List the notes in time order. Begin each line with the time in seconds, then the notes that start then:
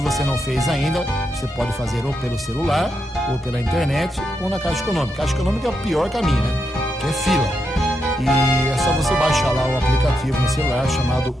0.04 F1 F4 G#4 C5 D#5 F5
0.56 C2 F4 G#4 C5 F5
0.82 F4 G#4 C5 F5 G5
1.07 G1 D4 G4 B4 D5
1.33 D#5
1.47 F5
1.59 G1 D4 G4 B4 D5 G5
1.86 B1 D4 G4 B4 D5 F5
2.11 C2 D#4 G4 C5 D#5
2.63 G2 D#4 G4 C5 D#5 G5
2.89 D#4 G4 C5 D#5 G#5
3.14 F2 F4 G#4 C5 F5
3.43 D#5
3.54 F5
3.66 F2 F4 G#4 C5 F5 G5
3.92 F4 G#4 C5 F5
4.17 G2 D4 G4 B4 D5
4.67 D2 D4 G4 B4 D5
5.20 C2 D#4 G4 C5 D#5
5.47 G4 D#5
5.58 G#4 F5
5.70 G2 D#4 G4 C5 D#5
5.76 G5
5.96 G#4
6.02 F5
6.22 C2 G3 D#4 G4 C5 D#5
6.28 D#5
6.74 A1 D#4 G4 C5 D#5 G5
6.99 D#4 G4 C5 D#5 G#5
7.25 G#1 G#3 D#4 G#4 C5 D#5
7.52 G#4 F5
7.65 B4 G5
7.76 D#2 D#4 G#4 C5 D#5 G#5
8.01 D#4 G#4 B4 C5 D#5 G5
8.26 F1 F4 G#4 C5 F5
8.77 F1 F4 G#4 C5 F5 G#5
9.03 F4 G#4 C5 D5 F5 B5
9.29 G1 G3 D4 G4 B4 D5
9.55 F4 D5
9.68 G#4 F5
9.81 B1 D4 G4 B4 D5 G5
10.07 D4 G4 G#4 B4 D5 F5
10.31 C2 D#4 G4 C5 D#5
10.57 G#4 F5
10.70 B4 G5
10.83 D#2 D#4 G4 C5 D#5 G#5
11.08 B4 G5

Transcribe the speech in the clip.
você não fez ainda, você pode fazer ou pelo celular, ou pela internet, ou na Caixa Econômica. Caixa Econômica é o pior caminho, né? Porque é fila. E é só você baixar lá o aplicativo no celular chamado